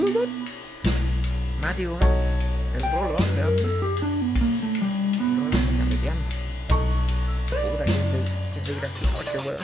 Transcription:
0.00 0.82 B2 medium
0.00 0.44 B3 loud
0.00 1.98 B3 medium
0.00 1.98 C#5 medium
0.07 ride medium
0.46 ride medium
0.84 1.98 B1 medium
0.84 snare loud
0.84 ride medium
1.24 ride medium
1.62 snare soft
1.62 ride medium
2.01 3.15 B1 medium
2.01 6.65 D#4 medium
2.01 6.66 F#4 medium
2.01 6.66 A4 medium
2.01 6.66 C#5 medium
2.01 kick loud
2.01 ride medium
2.40 ride medium
2.79 3.01 G5 medium
2.79 ride medium
3.04 3.24 D5 medium
3.18 4.35 F#2 loud
3.18 snare loud
3.18 ride medium
3.24 3.41 B4 medium
3.45 3.61 A#4 medium
3.58 ride medium
3.64 3.80 A4 medium
3.82 3.99 G4 medium
3.97 ride medium
4.02 4.21 D4 medium
4.21 4.38 B3 medium
4.35 5.49 B2 loud
4.35 kick medium
4.35 ride medium
4.41 4.58 A#3 medium
4.62 4.78 A3 medium
4.75 ride medium
4.82 5.16 G3 medium
5.13 ride medium
5.20 5.93 B3 medium
5.52 6.66 B1 loud
5.52 snare loud
5.52 ride medium
5.91 ride medium
6.31 ride medium
6.69 7.83 B1 loud
6.69 9.40 D#4 medium
6.69 9.40 A4 medium
6.69 9.40 C#6 medium
6.69 kick loud
6.69 ride medium
7.08 ride medium
7.48 ride medium
7.52 8.63 D5 loud
7.86 9.04 F#2 loud
7.86 snare loud
7.86 ride medium
8.26 ride medium
8.63 9.22 B4 loud
8.63 ride medium
9.04 9.40 B2 loud
9.04 kick medium
9.04 snare soft
9.04 ride medium
9.27 9.40 D5 medium

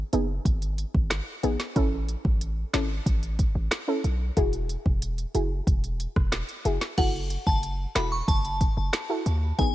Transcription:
0.13 0.39 F#1 loud
0.13 0.27 B3 medium
0.13 0.27 D#4 medium
0.13 0.28 G#4 medium
0.13 closed hi-hat medium
0.45 0.85 G#1 loud
0.45 kick medium
0.45 closed hi-hat medium
0.62 closed hi-hat medium
0.78 closed hi-hat medium
0.94 1.21 G#1 medium
0.94 kick medium
1.10 cross-stick medium
1.10 snare loud
1.10 closed hi-hat medium
1.43 1.57 A1 medium
1.43 1.58 B3 medium
1.43 1.58 D#4 medium
1.43 1.58 G#4 medium
1.43 closed hi-hat medium
1.60 snare medium
1.76 2.15 A1 loud
1.76 2.36 C#4 loud
1.76 2.36 E4 medium
1.76 2.36 A4 loud
1.76 kick loud
1.76 closed hi-hat medium
2.08 closed hi-hat medium
2.25 2.64 A1 medium
2.25 kick medium
2.41 closed hi-hat medium
2.73 3.00 G#1 medium
2.73 2.88 C#4 medium
2.73 2.88 E4 medium
2.73 2.88 A4 medium
2.73 cross-stick medium
2.73 snare loud
2.73 closed hi-hat medium
3.06 3.46 A1 loud
3.06 kick medium
3.06 closed hi-hat medium
3.23 closed hi-hat medium
3.39 kick medium
3.39 closed hi-hat medium
3.55 3.68 A1 medium
3.71 cross-stick medium
3.71 snare loud
3.71 closed hi-hat medium
3.88 4.02 C#4 medium
3.88 4.02 E4 medium
3.88 4.03 A4 medium
4.04 4.31 B1 medium
4.04 closed hi-hat medium
4.37 4.76 E1 loud
4.37 4.97 E4 loud
4.37 4.97 F#4 medium
4.37 4.97 G#4 loud
4.37 kick medium
4.37 closed hi-hat medium
4.53 closed hi-hat medium
4.69 closed hi-hat medium
4.86 5.25 E1 loud
4.86 kick medium
5.02 closed hi-hat medium
5.18 closed hi-hat soft
5.34 5.61 F#1 medium
5.34 5.49 E4 medium
5.34 5.49 F#4 medium
5.34 5.49 G#4 medium
5.34 closed hi-hat medium
5.67 6.07 E1 loud
5.67 kick medium
5.67 closed hi-hat medium
5.84 closed hi-hat medium
6.00 closed hi-hat medium
6.16 6.43 E1 medium
6.16 kick medium
6.16 cross-stick medium
6.32 cross-stick medium
6.32 snare loud
6.32 closed hi-hat medium
6.49 closed hi-hat medium
6.65 6.78 F#1 medium
6.65 6.79 E4 medium
6.65 6.80 F#4 medium
6.65 6.80 G#4 medium
6.65 closed hi-hat medium
6.81 snare medium
6.97 7.37 F#1 loud
6.97 7.58 E4 loud
6.97 7.58 F#4 medium
6.97 7.58 A4 loud
6.97 7.09 F#5 loud
6.97 kick loud
6.97 closed hi-hat medium
6.97 crash medium
7.30 closed hi-hat medium
7.47 7.86 F#1 medium
7.47 7.58 A5 medium
7.47 kick medium
7.63 closed hi-hat medium
7.95 8.22 E1 medium
7.95 8.10 E4 medium
7.95 8.10 F#4 medium
7.95 8.10 A4 medium
7.95 8.07 B5 medium
7.95 cross-stick medium
7.95 snare loud
7.95 closed hi-hat medium
8.12 8.24 C#6 medium
8.28 8.67 F#1 loud
8.28 8.74 A5 medium
8.28 kick loud
8.28 closed hi-hat medium
8.45 closed hi-hat medium
8.61 kick medium
8.61 closed hi-hat medium
8.77 8.90 F#1 medium
8.93 cross-stick medium
8.93 snare loud
8.93 closed hi-hat medium
9.09 9.24 E4 medium
9.09 9.24 F#4 medium
9.09 9.24 A4 medium
9.26 9.52 D#2 medium
9.26 closed hi-hat medium
9.58 9.74 G#1 loud
9.58 9.74 B3 medium
9.58 9.74 D#4 medium
9.58 9.74 G#4 loud
9.58 9.70 G#5 medium
9.58 kick loud
9.58 closed hi-hat medium

